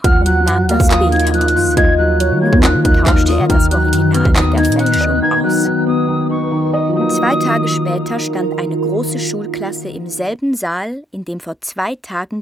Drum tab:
HH |x-----x-----x-----x-----x-----x-x-x-x-x-x-------|x-----------x-----------x-----x-----x-----o-----|x-----x-----x-----x-----x-----x-x-x-x-x-x-------|------------------------------------------------|
CP |------------------------x-----------------------|------------------------x-----------x-----------|------------------------x-----------------------|------------------------------------------------|
BD |o--------------------o--------------------------|o--------------------o--------o-----o-----------|o--------------------o--------------------------|------------------------------------------------|

HH |------------------------------------------------|------------------------------------------------|
CP |------------------------------------------------|------------------------------------------------|
BD |------------------------------------------------|------------------------------------------------|